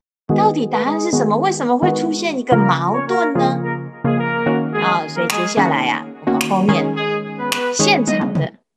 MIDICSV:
0, 0, Header, 1, 4, 480
1, 0, Start_track
1, 0, Tempo, 555556
1, 257, Time_signature, 4, 2, 24, 8
1, 7313, End_track
2, 0, Start_track
2, 0, Title_t, "Horn section"
2, 0, Program_c, 0, 61
2, 257, Note_on_c, 0, 68, 98
2, 263, Note_on_c, 0, 56, 72
2, 425, Note_off_c, 0, 68, 0
2, 430, Note_off_c, 0, 56, 0
2, 614, Note_on_c, 0, 71, 67
2, 621, Note_on_c, 0, 59, 53
2, 699, Note_off_c, 0, 71, 0
2, 704, Note_off_c, 0, 59, 0
2, 735, Note_on_c, 0, 68, 83
2, 742, Note_on_c, 0, 56, 65
2, 904, Note_off_c, 0, 68, 0
2, 909, Note_off_c, 0, 56, 0
2, 976, Note_on_c, 0, 66, 73
2, 983, Note_on_c, 0, 54, 56
2, 1061, Note_off_c, 0, 66, 0
2, 1065, Note_off_c, 0, 54, 0
2, 2176, Note_on_c, 0, 70, 91
2, 2183, Note_on_c, 0, 58, 70
2, 2345, Note_off_c, 0, 70, 0
2, 2349, Note_off_c, 0, 58, 0
2, 2537, Note_on_c, 0, 73, 73
2, 2545, Note_on_c, 0, 61, 57
2, 2621, Note_off_c, 0, 73, 0
2, 2626, Note_off_c, 0, 61, 0
2, 2658, Note_on_c, 0, 70, 78
2, 2665, Note_on_c, 0, 58, 60
2, 2826, Note_off_c, 0, 70, 0
2, 2831, Note_off_c, 0, 58, 0
2, 2899, Note_on_c, 0, 68, 72
2, 2906, Note_on_c, 0, 56, 58
2, 2983, Note_off_c, 0, 68, 0
2, 2987, Note_off_c, 0, 56, 0
2, 3139, Note_on_c, 0, 70, 75
2, 3146, Note_on_c, 0, 58, 57
2, 3222, Note_off_c, 0, 70, 0
2, 3227, Note_off_c, 0, 58, 0
2, 3499, Note_on_c, 0, 68, 73
2, 3506, Note_on_c, 0, 56, 58
2, 3582, Note_off_c, 0, 68, 0
2, 3587, Note_off_c, 0, 56, 0
2, 3617, Note_on_c, 0, 70, 83
2, 3624, Note_on_c, 0, 58, 60
2, 3955, Note_off_c, 0, 70, 0
2, 3959, Note_off_c, 0, 58, 0
2, 4097, Note_on_c, 0, 68, 100
2, 4105, Note_on_c, 0, 56, 76
2, 4265, Note_off_c, 0, 68, 0
2, 4270, Note_off_c, 0, 56, 0
2, 4459, Note_on_c, 0, 70, 67
2, 4467, Note_on_c, 0, 58, 51
2, 4543, Note_off_c, 0, 70, 0
2, 4547, Note_off_c, 0, 58, 0
2, 4580, Note_on_c, 0, 68, 85
2, 4586, Note_on_c, 0, 56, 69
2, 4747, Note_off_c, 0, 68, 0
2, 4751, Note_off_c, 0, 56, 0
2, 4819, Note_on_c, 0, 66, 73
2, 4826, Note_on_c, 0, 54, 58
2, 4903, Note_off_c, 0, 66, 0
2, 4907, Note_off_c, 0, 54, 0
2, 6018, Note_on_c, 0, 68, 94
2, 6026, Note_on_c, 0, 56, 73
2, 6186, Note_off_c, 0, 68, 0
2, 6191, Note_off_c, 0, 56, 0
2, 6380, Note_on_c, 0, 71, 70
2, 6386, Note_on_c, 0, 59, 58
2, 6463, Note_off_c, 0, 71, 0
2, 6467, Note_off_c, 0, 59, 0
2, 6499, Note_on_c, 0, 71, 81
2, 6506, Note_on_c, 0, 59, 62
2, 6667, Note_off_c, 0, 71, 0
2, 6671, Note_off_c, 0, 59, 0
2, 6739, Note_on_c, 0, 73, 74
2, 6746, Note_on_c, 0, 61, 57
2, 6823, Note_off_c, 0, 73, 0
2, 6827, Note_off_c, 0, 61, 0
2, 6980, Note_on_c, 0, 75, 77
2, 6986, Note_on_c, 0, 63, 59
2, 7063, Note_off_c, 0, 75, 0
2, 7067, Note_off_c, 0, 63, 0
2, 7313, End_track
3, 0, Start_track
3, 0, Title_t, "Synth stab"
3, 0, Program_c, 1, 62
3, 254, Note_on_c, 1, 51, 72
3, 256, Note_on_c, 1, 56, 65
3, 257, Note_on_c, 1, 59, 68
3, 258, Note_on_c, 1, 66, 80
3, 801, Note_off_c, 1, 51, 0
3, 802, Note_off_c, 1, 56, 0
3, 803, Note_off_c, 1, 59, 0
3, 803, Note_off_c, 1, 66, 0
3, 973, Note_on_c, 1, 51, 74
3, 974, Note_on_c, 1, 56, 65
3, 977, Note_on_c, 1, 59, 65
3, 978, Note_on_c, 1, 68, 78
3, 1430, Note_off_c, 1, 51, 0
3, 1431, Note_off_c, 1, 56, 0
3, 1432, Note_off_c, 1, 59, 0
3, 1432, Note_off_c, 1, 68, 0
3, 1575, Note_on_c, 1, 51, 87
3, 1576, Note_on_c, 1, 56, 82
3, 1577, Note_on_c, 1, 59, 77
3, 1579, Note_on_c, 1, 66, 99
3, 2031, Note_off_c, 1, 51, 0
3, 2032, Note_off_c, 1, 56, 0
3, 2032, Note_off_c, 1, 59, 0
3, 2033, Note_off_c, 1, 66, 0
3, 2175, Note_on_c, 1, 49, 72
3, 2176, Note_on_c, 1, 53, 68
3, 2177, Note_on_c, 1, 58, 70
3, 2179, Note_on_c, 1, 65, 79
3, 2722, Note_off_c, 1, 49, 0
3, 2722, Note_off_c, 1, 53, 0
3, 2723, Note_off_c, 1, 58, 0
3, 2724, Note_off_c, 1, 65, 0
3, 2895, Note_on_c, 1, 49, 71
3, 2896, Note_on_c, 1, 53, 68
3, 2898, Note_on_c, 1, 58, 67
3, 2899, Note_on_c, 1, 65, 78
3, 3351, Note_off_c, 1, 49, 0
3, 3352, Note_off_c, 1, 53, 0
3, 3352, Note_off_c, 1, 58, 0
3, 3353, Note_off_c, 1, 65, 0
3, 3494, Note_on_c, 1, 49, 72
3, 3496, Note_on_c, 1, 53, 70
3, 3499, Note_on_c, 1, 58, 68
3, 3500, Note_on_c, 1, 65, 79
3, 3845, Note_off_c, 1, 58, 0
3, 3854, Note_on_c, 1, 51, 82
3, 3856, Note_off_c, 1, 49, 0
3, 3856, Note_off_c, 1, 53, 0
3, 3856, Note_on_c, 1, 58, 72
3, 3857, Note_on_c, 1, 61, 73
3, 3858, Note_off_c, 1, 65, 0
3, 3859, Note_on_c, 1, 66, 92
3, 4623, Note_off_c, 1, 51, 0
3, 4624, Note_off_c, 1, 58, 0
3, 4625, Note_off_c, 1, 61, 0
3, 4626, Note_off_c, 1, 66, 0
3, 4813, Note_on_c, 1, 51, 73
3, 4815, Note_on_c, 1, 58, 65
3, 4816, Note_on_c, 1, 61, 70
3, 4817, Note_on_c, 1, 68, 81
3, 5270, Note_off_c, 1, 51, 0
3, 5271, Note_off_c, 1, 58, 0
3, 5271, Note_off_c, 1, 61, 0
3, 5272, Note_off_c, 1, 68, 0
3, 5415, Note_on_c, 1, 51, 90
3, 5417, Note_on_c, 1, 58, 83
3, 5418, Note_on_c, 1, 61, 77
3, 5420, Note_on_c, 1, 66, 96
3, 5764, Note_off_c, 1, 51, 0
3, 5766, Note_off_c, 1, 61, 0
3, 5774, Note_on_c, 1, 51, 99
3, 5776, Note_on_c, 1, 56, 88
3, 5777, Note_off_c, 1, 58, 0
3, 5777, Note_on_c, 1, 61, 87
3, 5779, Note_off_c, 1, 66, 0
3, 5779, Note_on_c, 1, 68, 106
3, 6544, Note_off_c, 1, 51, 0
3, 6544, Note_off_c, 1, 56, 0
3, 6545, Note_off_c, 1, 61, 0
3, 6546, Note_off_c, 1, 68, 0
3, 6733, Note_on_c, 1, 51, 71
3, 6735, Note_on_c, 1, 56, 66
3, 6737, Note_on_c, 1, 61, 67
3, 6739, Note_on_c, 1, 68, 78
3, 7190, Note_off_c, 1, 51, 0
3, 7191, Note_off_c, 1, 56, 0
3, 7192, Note_off_c, 1, 61, 0
3, 7193, Note_off_c, 1, 68, 0
3, 7313, End_track
4, 0, Start_track
4, 0, Title_t, "Drums"
4, 4577, Note_on_c, 9, 26, 111
4, 4663, Note_off_c, 9, 26, 0
4, 5536, Note_on_c, 9, 26, 105
4, 5623, Note_off_c, 9, 26, 0
4, 6498, Note_on_c, 9, 26, 108
4, 6584, Note_off_c, 9, 26, 0
4, 6977, Note_on_c, 9, 48, 50
4, 7063, Note_off_c, 9, 48, 0
4, 7097, Note_on_c, 9, 48, 47
4, 7183, Note_off_c, 9, 48, 0
4, 7217, Note_on_c, 9, 47, 62
4, 7303, Note_off_c, 9, 47, 0
4, 7313, End_track
0, 0, End_of_file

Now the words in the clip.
到底答案是什么？为什么会出现一个矛盾呢？啊，所以接下来啊，我们后面现场的。